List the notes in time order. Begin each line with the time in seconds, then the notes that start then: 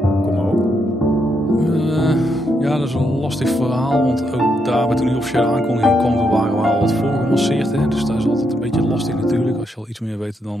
0.03 G2
0.52 G3 A3 A#3 F4
1.01 D2 D3
1.49 G3 A3 A#3 F4
1.97 C2 E3
2.46 A#3 C4 E4
2.95 G1
3.43 A#3 C4 E4
3.91 F2 A4 D5 F5
4.39 A3 D4 F4 A5
4.72 A4 D5 F5
4.88 C2
5.35 A3 D4 F4 A4 D5 F5
5.83 E2 A#4 D5 G5
6.31 G3 D4 E4
6.64 C#5 F5
6.81 A1
7.30 G3 A3 C#4 F4
7.77 D2
8.25 C4 D4 F4
8.73 A1
9.21 C4 D4 F4